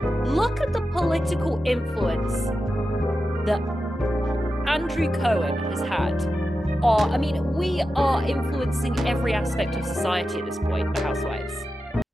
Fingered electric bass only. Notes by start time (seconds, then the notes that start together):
0.02 G#1
0.68 F1
1.01 D#2
2.00 G#1
2.67 G1
3.00 D#2
3.99 A#1
4.66 G#1
4.99 F2
5.98 D#2
6.65 D2
6.98 D#2
7.97 D#2
8.64 D2
8.96 C2
9.96 F2
10.62 D#2
10.95 C2
11.94 A#1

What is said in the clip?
Look at the political influence that Andrew Cohen has had. Uh, I mean, we are influencing every aspect of society at this point, the housewives.